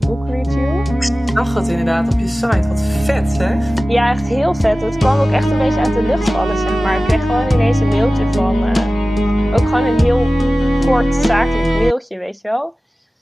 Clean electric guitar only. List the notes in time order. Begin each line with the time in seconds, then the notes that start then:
5.02 F#3 G#4
5.22 D#4
5.43 G#4
5.64 B3
5.85 D#4
6.05 B3
6.25 F#3 G#4
6.46 D#4
6.67 G#4
6.88 B3
7.09 D#4
7.30 B3
7.51 F#3 G#4
7.71 D#4
7.91 G#4
8.12 B3
8.33 D#4
8.54 B3
8.75 F#3 G#4
8.95 D#4
9.17 G#4
9.38 B3
9.58 D#4
9.78 B3
9.99 E3 G#4
10.20 C#4
10.40 G#4
10.61 B3
10.82 C#4
11.03 B3
11.23 E3 G#4
11.43 C#4
11.64 G#4
11.84 B3